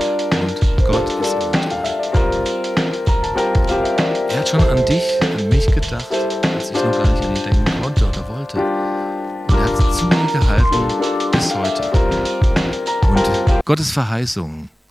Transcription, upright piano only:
0.00 0.55 G3 medium
0.00 0.55 D4 medium
0.00 0.56 F4 medium
0.00 0.56 A#4 medium
0.91 1.14 G3 medium
0.91 1.14 D4 medium
0.91 1.14 F4 medium
0.91 1.15 A4 medium
1.19 1.83 G3 medium
1.19 1.84 D4 medium
1.19 1.84 F4 medium
1.19 1.85 A4 medium
1.53 1.69 G5 medium
1.71 1.84 F5 medium
1.84 2.00 E5 medium
1.99 2.29 D5 medium
2.12 2.98 G3 medium
2.12 2.98 C4 medium
2.12 2.99 F4 medium
2.12 2.99 A#4 loud
3.08 3.23 A#5 medium
3.23 3.36 A5 medium
3.35 3.58 G3 medium
3.35 3.58 C4 medium
3.35 3.59 F4 medium
3.35 3.59 A#4 loud
3.35 3.65 G5 medium
3.68 4.31 G3 medium
3.68 4.31 C4 medium
3.68 4.31 F4 medium
3.68 4.32 G4 medium
3.68 3.84 F5 medium
3.84 3.97 E5 medium
3.96 4.26 D5 medium
4.30 4.57 C5 medium
4.56 5.42 G3 medium
4.56 5.42 E4 medium
4.56 5.43 A4 medium
4.56 5.43 C5 medium
6.10 6.72 G3 medium
6.10 6.73 E4 medium
6.10 6.74 A4 medium
6.10 6.74 C5 medium
6.74 7.72 G3 medium
6.74 7.73 D4 medium
6.74 7.73 F4 medium
6.74 7.74 C5 loud
8.56 9.19 G3 medium
8.56 9.20 D4 medium
8.56 9.20 F4 medium
8.56 9.20 G4 loud
9.51 10.34 G3 medium
9.51 10.35 D4 medium
9.51 10.35 F4 medium
9.51 10.36 A#4 medium
10.71 10.93 G3 medium
10.71 10.94 D4 medium
10.71 10.94 F4 medium
10.71 10.95 A4 medium
10.99 11.63 G3 medium
10.99 11.64 D4 medium
10.99 11.64 F4 medium
10.99 11.64 A4 medium
11.32 11.49 G5 medium
11.51 11.63 F5 medium
11.63 11.80 E5 medium
11.79 12.09 D5 medium
11.92 12.77 G3 medium
11.92 12.78 C4 medium
11.92 12.78 F4 medium
11.92 12.79 A#4 loud
12.88 13.03 A#5 medium
13.02 13.15 A5 medium
13.14 13.37 G3 medium
13.14 13.38 C4 medium
13.14 13.38 F4 medium
13.14 13.39 A#4 loud
13.14 13.44 G5 medium
13.48 13.61 G3 medium
13.48 13.61 C4 medium
13.48 13.61 F4 medium
13.48 13.61 G4 loud
13.48 13.61 F5 medium

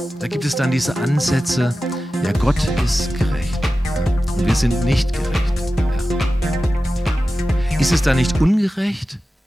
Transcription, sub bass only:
2.46 2.56 F1 medium
2.56 2.67 F1 loud
2.67 2.78 F1 medium
2.89 2.99 F1 medium
2.99 3.10 F1 loud
3.10 3.20 F1 medium
3.32 3.41 F1 medium
3.42 3.53 F1 medium
3.53 3.63 F1 medium
3.75 3.84 F1 medium
3.85 3.95 F1 loud
3.96 4.06 F1 medium
4.17 4.27 F1 medium
4.28 4.38 F1 loud
4.39 4.49 F1 medium
4.60 4.70 F1 medium
4.71 4.81 F1 loud
4.82 4.92 F1 medium
5.03 5.13 F1 medium
5.14 5.24 F1 loud
5.25 5.35 F1 medium
5.46 5.56 F1 medium
5.56 5.67 F1 medium
5.67 5.78 F1 medium
5.89 5.99 F1 medium
5.99 6.10 F1 loud
6.10 6.21 F1 medium
6.32 6.42 F1 medium
6.42 6.53 F1 loud
6.53 6.63 F1 medium
6.75 6.84 F1 medium
6.85 6.95 F1 loud
6.96 7.06 F1 medium
7.17 7.27 F1 medium
7.28 7.38 F1 loud
7.39 7.49 F1 medium
7.60 7.70 F1 medium
7.71 7.81 F1 loud
7.82 7.92 F1 medium
8.03 8.13 F1 medium
8.14 8.24 F1 loud
8.25 8.35 F1 medium

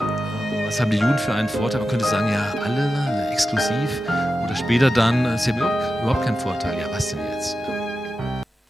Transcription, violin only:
0.01 0.99 D#5 medium
1.00 1.54 C#5 medium
1.53 2.07 C5 medium
2.06 2.59 G#5 medium
2.57 3.07 G5 medium
3.06 3.59 F5 medium
3.57 4.07 D#5 medium
4.08 4.60 F5 medium
4.59 5.12 A#5 medium
5.11 5.64 G#5 medium
5.62 6.16 G5 medium
6.14 6.66 F5 medium
6.65 7.18 D#5 medium
7.16 8.19 G#5 medium
8.21 8.43 G5 medium

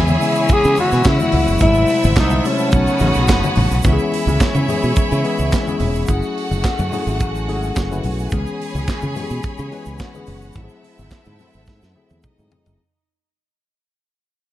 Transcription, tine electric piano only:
0.00 0.10 C#3 medium
0.00 0.10 E3 medium
0.00 0.11 G#3 medium
0.00 0.11 B3 medium
0.00 0.11 E4 medium
0.22 1.06 C#3 medium
0.22 1.06 E3 medium
0.22 1.06 G#3 medium
0.22 1.06 B3 medium
0.22 1.06 E4 medium
1.19 1.55 C#3 medium
1.19 1.56 E3 medium
1.19 1.56 G#3 medium
1.19 1.56 B3 medium
1.19 1.56 E4 medium
1.61 2.34 C3 medium
1.61 2.34 F#3 medium
1.61 2.34 G#3 medium
1.61 2.34 A3 medium
1.61 2.34 E4 medium
2.44 2.73 C3 medium
2.44 2.72 F#3 medium
2.44 2.73 G#3 medium
2.44 2.72 A3 medium
2.44 2.73 E4 medium
2.72 2.97 C#3 medium
2.72 2.97 F#3 medium
2.72 2.97 A3 medium
2.72 2.98 B3 medium
2.72 2.98 D#4 medium
3.00 3.73 C#3 medium
3.00 3.73 F#3 medium
3.00 3.74 A3 medium
3.00 3.74 B3 medium
3.00 3.74 D#4 medium
3.84 4.57 E3 medium
3.84 4.57 G#3 medium
3.84 4.58 B3 medium
3.84 4.58 C#4 medium
3.84 3.92 F#4 medium
3.93 4.61 G#4 loud
4.68 5.17 E3 medium
4.68 5.17 G#3 medium
4.68 5.17 B3 medium
4.68 5.17 C#4 medium
4.68 5.17 G#4 loud
5.24 5.61 E3 medium
5.24 5.61 G#3 medium
5.24 5.61 B3 medium
5.24 5.61 C#4 medium
5.24 5.61 G#4 loud
5.67 6.03 E3 medium
5.67 6.03 G#3 medium
5.67 6.03 B3 medium
5.67 6.03 C#4 medium
5.67 6.04 G#4 medium
6.09 6.81 F#3 medium
6.09 6.81 A3 medium
6.09 6.81 C#4 medium
6.09 6.81 E4 medium
6.09 6.82 G#4 loud
6.92 7.41 F#3 medium
6.92 7.41 A3 medium
6.92 7.41 C#4 medium
6.92 7.41 E4 medium
6.92 7.41 G#4 loud
7.48 7.84 F#3 medium
7.48 7.84 A3 medium
7.48 7.85 C#4 medium
7.48 7.85 E4 medium
7.48 7.85 G#4 loud
7.91 8.26 F#3 medium
7.91 8.26 A3 medium
7.91 8.27 C#4 medium
7.91 8.27 E4 medium
7.91 8.27 B4 loud
8.32 8.39 D#3 medium
8.32 9.05 G#3 medium
8.32 9.05 B3 medium
8.32 9.05 C#4 medium
8.32 9.05 G#4 medium
8.38 9.08 E3 medium
9.15 9.64 E3 loud
9.15 9.64 G#3 medium
9.15 9.64 B3 medium
9.15 9.64 C#4 medium
9.15 9.23 G4 medium
9.23 9.68 G#4 loud
9.72 10.08 E3 loud
9.72 10.08 G#3 medium
9.72 10.08 B3 medium
9.72 10.09 C#4 medium
9.72 10.09 B4 loud
10.14 10.50 E3 medium
10.14 10.50 G#3 medium
10.14 10.50 B3 medium
10.14 10.50 C#4 medium
10.14 10.51 G#4 loud
10.56 11.28 F#3 medium
10.56 11.28 A3 medium
10.56 11.29 C4 medium
10.56 11.29 E4 medium
10.56 10.63 F#4 medium
10.63 11.32 G#4 loud
11.39 11.88 F#3 medium
11.39 11.88 A3 medium
11.39 11.88 C4 medium
11.39 11.88 E4 medium
11.39 11.89 A4 loud
11.95 12.32 F#3 medium
11.95 12.32 A3 medium
11.95 12.32 C4 medium
11.95 12.32 E4 medium
11.95 12.32 G#4 loud
12.38 12.74 F#3 medium
12.38 12.74 A3 medium
12.38 12.74 C4 medium
12.38 12.74 E4 medium
12.38 12.75 G#4 medium

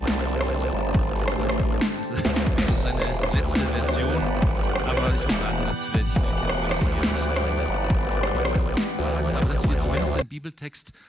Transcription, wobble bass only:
0.00 0.71 C2 medium
0.73 1.36 G1 loud
1.38 1.80 A1 loud
2.25 2.67 D2 loud
2.68 3.32 E1 medium
3.33 4.19 D2 loud
4.20 4.84 G1 loud
4.86 5.28 B1 loud
5.29 5.71 E1 loud
6.16 6.80 E1 loud
6.81 7.67 D2 medium
7.68 8.32 G1 loud
8.33 8.75 B1 loud
8.99 9.30 D2 loud
9.32 9.62 B1 medium
9.64 10.22 D2 medium

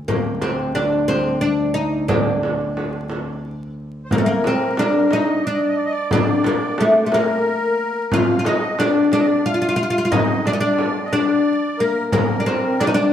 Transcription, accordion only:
4.04 4.11 C5 soft
4.11 5.14 A#4 medium
5.10 5.45 D#5 medium
5.43 5.52 D5 medium
5.52 5.60 D#5 medium
5.60 5.68 D5 soft
5.68 5.76 D#5 medium
5.75 5.84 D5 medium
5.85 5.93 D#5 medium
5.92 6.09 D5 medium
6.10 7.07 D5 medium
7.03 7.11 C5 medium
7.11 8.15 A#4 medium
8.12 8.46 F5 medium
8.44 8.79 D#5 medium
8.79 9.10 D5 medium
9.11 9.19 D5 medium
9.18 9.26 D#5 medium
9.24 9.45 D5 medium
9.45 10.14 F5 medium
10.12 10.47 D#5 medium
10.46 10.57 D5 medium
10.59 11.07 D5 medium
11.05 11.12 D#5 medium
11.12 11.81 D5 medium
11.78 12.10 A#4 medium
12.11 12.81 A#4 medium
12.79 12.91 D5 medium
12.93 13.13 D5 medium

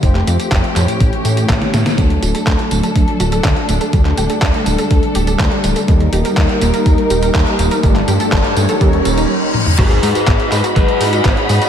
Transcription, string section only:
0.03 1.00 F3 medium
0.03 0.99 A3 medium
0.03 1.00 C4 medium
0.03 1.96 G4 medium
1.00 1.97 E3 medium
1.00 1.97 A3 medium
1.00 1.97 C#4 medium
1.98 3.91 F#3 medium
1.98 5.84 A3 medium
1.98 5.84 D4 medium
1.98 3.91 A4 medium
3.93 9.26 G3 medium
3.93 5.86 A4 medium
5.88 7.82 A#3 medium
5.88 7.82 D#4 medium
5.88 7.82 A#4 medium
7.83 8.80 A3 medium
7.83 8.80 D4 medium
7.83 8.80 A4 medium
8.81 9.29 C#4 medium
8.81 9.29 D#4 medium
8.81 9.29 A#4 medium
9.79 11.68 G#4 medium
9.79 11.68 D#5 medium
9.79 11.68 F#5 medium
9.79 11.68 B5 medium

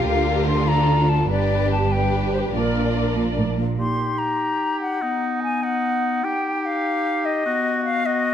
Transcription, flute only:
0.07 0.47 F5 medium
0.48 0.70 C6 medium
0.68 1.11 A#5 medium
1.09 1.30 A5 medium
1.31 1.71 D5 medium
1.72 1.93 A5 medium
1.92 2.33 G5 soft
2.34 2.40 C5 soft
2.54 3.15 A#4 soft
3.79 4.20 C6 medium
4.18 4.80 A#5 soft
4.81 5.41 F#5 soft
5.43 5.65 G#5 medium
5.63 6.26 F#5 medium
6.24 6.67 G5 medium
6.66 7.27 F5 medium
7.25 7.85 D#5 medium
7.85 8.07 F5 medium
8.06 8.34 D#5 medium

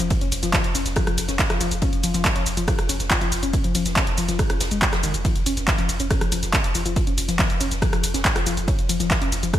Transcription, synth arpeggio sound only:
0.00 0.10 F3 loud
0.21 0.28 C#4 medium
0.43 0.50 F3 loud
0.54 0.64 F3 loud
0.75 0.82 C#4 medium
0.96 1.03 F3 loud
1.07 1.17 F3 loud
1.29 1.35 C#4 medium
1.50 1.57 F3 loud
1.61 1.71 F3 loud
1.82 1.89 C#4 medium
2.04 2.10 F3 loud
2.14 2.24 F3 loud
2.36 2.42 C#4 medium
2.57 2.64 F3 loud
2.68 2.78 F3 loud
2.89 2.96 C#4 medium
3.11 3.17 F3 loud
3.21 3.32 F3 loud
3.43 3.50 C#4 medium
3.64 3.71 F3 loud
3.75 3.85 F3 loud
3.96 4.03 C#4 medium
4.18 4.25 F3 loud
4.29 4.39 F3 loud
4.50 4.57 C#4 medium
4.71 4.78 G#3 medium
4.82 4.89 F#3 medium
4.93 5.00 F3 medium
5.03 5.14 D#3 medium
5.25 5.35 F3 loud
5.46 5.53 C#4 medium
5.68 5.75 F3 loud
5.78 5.89 F3 loud
6.00 6.07 C#4 medium
6.21 6.28 F3 loud
6.32 6.42 F3 loud
6.54 6.60 C#4 medium
6.75 6.82 F3 loud
6.86 6.96 F3 loud
7.07 7.14 C#4 medium
7.28 7.35 F3 loud
7.39 7.49 F3 loud
7.61 7.67 C#4 medium
7.82 7.89 F3 loud
7.93 8.03 F3 loud
8.14 8.21 C#4 medium
8.36 8.42 F3 loud
8.46 8.57 F3 loud
8.68 8.75 C#4 medium
8.89 8.96 F3 loud
9.00 9.10 F3 loud
9.21 9.28 C#4 medium
9.43 9.50 F3 loud
9.53 9.59 F3 loud

